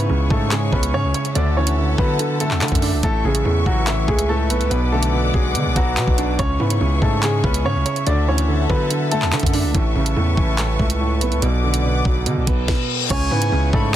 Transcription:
Already playing: felt piano C#3 E3, upright piano B3 B4, string section G#4 C#5 E5 C#6
0.09 808-style bass C#2, felt piano C#3
0.30 808-style bass G#2, felt piano G#3, upright piano A3 A4, kick
0.51 felt piano C#3, upright piano G#3 G#4, clap, closed hi-hat
0.72 808-style bass C#2, upright piano B3 B4, felt piano C#4, kick
0.83 closed hi-hat
0.93 808-style bass G#2, felt piano C#3, upright piano C#4 C#5
1.04 808-style bass C#2
1.14 felt piano C#5, closed hi-hat
1.25 closed hi-hat
1.35 808-style bass D2, felt piano D3, upright piano D4 D5, string section A4 F#5 A5, closed hi-hat
1.56 felt piano E3, upright piano C#4 C#5
1.67 closed hi-hat
1.77 felt piano D3
1.98 808-style bass D3, felt piano F#3, upright piano B3 B4, kick
2.19 felt piano D3, closed hi-hat
2.40 felt piano A3, upright piano A3 A4, closed hi-hat
2.51 808-style bass E2, clap
2.61 808-style bass D3, felt piano D3, clap, closed hi-hat
2.68 808-style bass F#2, kick, closed hi-hat
2.75 closed hi-hat
2.82 felt piano D4, open hi-hat
2.93 808-style bass C#2
3.03 808-style bass A1, felt piano A2, upright piano A3 A4, string section B4 C#6, kick, closed hi-hat
3.24 808-style bass A1, felt piano C#3, upright piano G#3 G#4
3.35 closed hi-hat
3.45 808-style bass E2, felt piano A2
3.66 808-style bass A1, felt piano E3, upright piano F#3 F#4, kick
3.87 felt piano A2, upright piano E3 E4, clap, closed hi-hat
4.08 808-style bass C#2, upright piano G#3 G#4, felt piano A3, kick
4.19 closed hi-hat
4.29 felt piano A2, upright piano A3 A4
4.50 808-style bass B1, felt piano B3, closed hi-hat
4.61 808-style bass C#2, closed hi-hat
4.70 808-style bass B1, felt piano B2, upright piano B3 B4, string section D5 F#5 D6, closed hi-hat
4.92 felt piano D3, upright piano A3 A4
5.03 closed hi-hat
5.13 felt piano B2
5.34 808-style bass B1, felt piano F#3, upright piano G#3 G#4, kick
5.55 felt piano B2, 808-style bass D3, closed hi-hat
5.66 808-style bass B1
5.76 808-style bass B1, upright piano F#3 F#4, felt piano B3, kick, closed hi-hat
5.97 808-style bass B2, felt piano B2, clap, closed hi-hat
6.07 808-style bass B1, kick
6.18 felt piano D4, closed hi-hat
6.39 808-style bass C#2, felt piano C#3, upright piano C#4 C#5, string section G#4 C#5 E5 C#6, kick, closed hi-hat
6.60 808-style bass G#2, felt piano E3, upright piano B3 B4
6.70 closed hi-hat
6.81 808-style bass C#2, felt piano C#3
7.02 808-style bass G#2, felt piano G#3, upright piano A3 A4, kick
7.23 felt piano C#3, upright piano G#3 G#4, clap, closed hi-hat
7.44 808-style bass C#2, upright piano B3 B4, felt piano C#4, kick
7.54 closed hi-hat
7.65 808-style bass G#2, felt piano C#3, upright piano C#4 C#5
7.75 808-style bass C#2
7.86 felt piano C#5, closed hi-hat
7.96 closed hi-hat
8.07 808-style bass D2, felt piano D3, upright piano D4 D5, string section A4 F#5 A5, closed hi-hat
8.28 felt piano E3, upright piano C#4 C#5
8.38 closed hi-hat
8.48 felt piano D3
8.69 808-style bass D3, felt piano F#3, upright piano B3 B4, kick
8.90 felt piano D3, closed hi-hat
9.11 felt piano A3, upright piano A3 A4, closed hi-hat
9.22 808-style bass E2, clap
9.32 808-style bass D3, felt piano D3, clap, closed hi-hat
9.40 808-style bass F#2, kick, closed hi-hat
9.46 closed hi-hat
9.53 felt piano D4, open hi-hat
9.64 808-style bass C#2
9.74 808-style bass A1, felt piano A2, string section B4 A5 C#6, kick, closed hi-hat
9.96 808-style bass A1, felt piano C#3
10.06 closed hi-hat
10.16 808-style bass E2, felt piano A2
10.37 808-style bass A1, felt piano E3, kick
10.58 felt piano A2, clap, closed hi-hat
10.79 808-style bass C#2, felt piano A3, kick
10.90 closed hi-hat
11.01 felt piano A2
11.21 808-style bass B1, felt piano B3, closed hi-hat
11.32 808-style bass C#2, closed hi-hat
11.42 808-style bass B1, felt piano B2, string section B4 D5 F#5 D6, closed hi-hat
11.63 felt piano D3
11.74 closed hi-hat
11.84 felt piano B2
12.05 808-style bass B1, felt piano F#3, kick
12.26 felt piano B2, 808-style bass D3, closed hi-hat, reverse cymbal
12.37 808-style bass B1
12.47 808-style bass B1, felt piano B3, kick, closed hi-hat
12.68 kick, snare
13.10 808-style bass C#2, felt piano C#3, upright piano C#4 C#5, string section G#4 C#5 E5 C#6, flute G#5, kick, closed hi-hat, crash
13.31 808-style bass G#2, felt piano E3, upright piano B3 B4
13.42 closed hi-hat
13.52 808-style bass C#2, felt piano C#3
13.73 808-style bass G#2, felt piano G#3, upright piano A3 A4, flute B5, kick

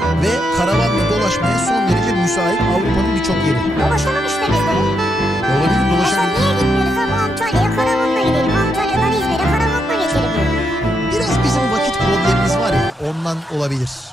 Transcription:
0.00 grand piano E2 D3 E3 G3 B3 E4, double bass E2, string section D4 E4 G4, cello E4, bandoneon B4 B5
0.25 bandoneon B4 B5
0.71 double bass B1, grand piano B1 B2 D3 G3 B3 E4, string section D4 E4 G4, bandoneon D5 D6
0.94 grand piano A1 A2 C3 E3 A3 E4, double bass A1, string section C4 E4 A4, cello D4
1.17 bandoneon C5 C6
1.41 grand piano E1 E2 C3 E3 A3 E4, double bass E1, cello C4, string section C4 E4 A4, bandoneon F4 F5
1.66 bandoneon G4 G5
1.87 grand piano A1 A2 C3 G3 A3 F4, double bass A1, string section A3 F4 G4, cello F4, bandoneon A4
1.92 bandoneon A5
2.15 bandoneon G4 G5
2.38 bandoneon A4 A5
2.59 grand piano A1 A2 C3 G3 A3 F4, double bass A1, string section A3 F4 G4
2.83 grand piano C2 C3 G3 B3 E4, double bass C2, string section C4 E4 B4, cello E4
3.31 double bass G1, grand piano G1 G2 C3 G3 B3 E4, string section C4 E4 B4
3.55 double bass C2, bandoneon E4 E5
3.59 grand piano B1
3.66 grand piano C2
3.71 grand piano C#2
3.76 grand piano D2 D3 F3 A3 F4, double bass D2, string section D4 F4 A4, cello D4, bandoneon G4 G5
4.04 bandoneon G4 G5
4.47 grand piano A1 A2 D3 F3 A3 F4, double bass A1, string section D4 F4 A4
4.52 bandoneon B4 B5
4.71 double bass G1, grand piano G1 G2 E3 G3 C4 G4, string section C4 E4 G4, cello E4
4.98 bandoneon A4 A5
5.18 double bass G1, grand piano G1 G2 F3 B3 D4 G4, string section B3 F4 G4, cello F4
5.42 double bass A#1, bandoneon G4 G5
5.48 grand piano A1
5.54 grand piano A#1
5.59 grand piano B1
5.63 grand piano C2 C3 E3 C4 D4 G4, double bass C2, string section C4 D4 E4, cello E4
6.11 cello D4
6.35 double bass G1, grand piano G1 G2 E3 C4 D4 G4, string section C4 D4 E4
6.58 double bass C2, grand piano C2 C3 E3 C4 D4 G4, string section C4 D4 E4, cello C4
7.06 double bass G1, grand piano G1 G2 E3 C4 D4 G4, string section C4 D4 E4, cello D4
7.53 double bass A1, grand piano A1 A2 E3 A3 C4 A4, string section A3 C4 E4, cello E4
7.77 bandoneon C4 C5
8.23 double bass E1, grand piano E1 E2 E3 A3 C4 A4, string section A3 C4 E4
8.46 grand piano A1 A2 E3 A3 C4 A4, double bass A1, string section A3 C4 E4, bandoneon A4 A5
8.73 bandoneon G4 G5
8.93 double bass E1, grand piano E1 E2 E3 A3 C4 A4, string section A3 C4 E4, cello C4, bandoneon A5
8.97 bandoneon A4
9.19 double bass C2, bandoneon G4 G5
9.24 grand piano B1
9.31 grand piano C2
9.37 grand piano C#2, cello D4, bandoneon G5
9.41 double bass D2, grand piano D2 D3 F3 A3 E4, string section F3 D4 E4, bandoneon F4 F5
9.65 bandoneon A4 A5
9.89 bandoneon E4 E5
10.11 double bass A1, grand piano A1 A2 D3 F3 A3 E4, string section F3 D4 E4
10.33 double bass D2, grand piano D2 D3 F3 A3 E4, string section F3 D4 E4, cello E4
10.58 cello F4
10.82 double bass A1, grand piano A1 A2 D3 F3 A3 E4, string section F3 D4 E4, cello E4
11.06 double bass A1
11.14 grand piano G#1
11.18 grand piano A1
11.24 grand piano A#1
11.28 double bass B1, grand piano B1 B2 D3 F3 B3 F4, string section B3 D4 F4, cello G4
11.54 bandoneon C4 C5
11.76 bandoneon D4 D5
11.99 double bass F1, grand piano F1 F2 D3 F3 B3 F4, string section B3 D4 F4, bandoneon E4 E5
12.22 double bass B1, grand piano B1 B2 D3 F3 B3 F4, string section B3 D4 F4, bandoneon F4 F5
12.49 bandoneon D4 D5
12.70 double bass F1, grand piano F1 F2 D3 F3 B3 F4, string section B3 D4 F4, cello F4, bandoneon G4 G5

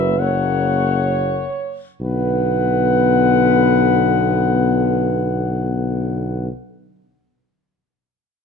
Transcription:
Already playing: tuba F#1, trombone F#3, euphonium A#3, french horn section B4, cornet E5
0.18 trombone C#3, euphonium A#3, french horn section C#5, cornet F#5
2.01 tuba B1, trombone D3, euphonium B3, french horn section B4, cornet F#5

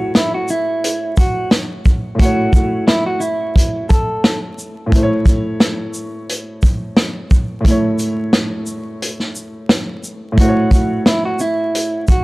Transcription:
Already playing: grand piano A2 A3 E4 C#5, clean electric guitar F#4
0.15 clean electric guitar E4, cross-stick, snare, closed hi-hat
0.34 clean electric guitar F#4
0.48 clean electric guitar E4, shaker
0.84 closed hi-hat
1.17 clean electric guitar F#4, kick, closed hi-hat, shaker
1.51 cross-stick, snare, closed hi-hat
1.85 kick, shaker
2.15 grand piano A2 A3
2.19 grand piano E4, clean electric guitar F#4, kick, closed hi-hat
2.25 grand piano C#5
2.53 kick, shaker
2.87 clean electric guitar E4, cross-stick, snare, closed hi-hat
3.06 clean electric guitar F#4
3.20 clean electric guitar E4, shaker
3.56 kick, closed hi-hat
3.89 clean electric guitar A4, kick, closed hi-hat, shaker
4.24 cross-stick, snare, closed hi-hat
4.59 shaker
4.86 grand piano A2 A3
4.92 grand piano E4, kick, closed hi-hat
4.96 grand piano C5
5.03 grand piano C#5
5.26 kick, closed hi-hat, shaker
5.60 cross-stick, snare, closed hi-hat
5.94 shaker
6.29 closed hi-hat
6.63 kick, closed hi-hat, shaker
6.97 cross-stick, snare, closed hi-hat
7.31 kick, shaker
7.61 grand piano A2 A3
7.65 grand piano E4, kick, closed hi-hat
7.71 grand piano C#5
7.99 closed hi-hat, shaker
8.33 cross-stick, snare, closed hi-hat
8.66 shaker
9.02 closed hi-hat
9.20 snare
9.35 shaker
9.69 cross-stick, snare, closed hi-hat
10.04 shaker
10.32 grand piano A2 A3
10.38 grand piano E4, clean electric guitar F#4, kick, closed hi-hat
10.42 grand piano C5
10.49 grand piano C#5
10.71 kick, closed hi-hat, shaker
11.06 clean electric guitar E4, cross-stick, snare, closed hi-hat
11.25 clean electric guitar F#4
11.39 clean electric guitar E4, shaker
11.75 closed hi-hat
12.08 clean electric guitar F#4, kick, closed hi-hat, shaker

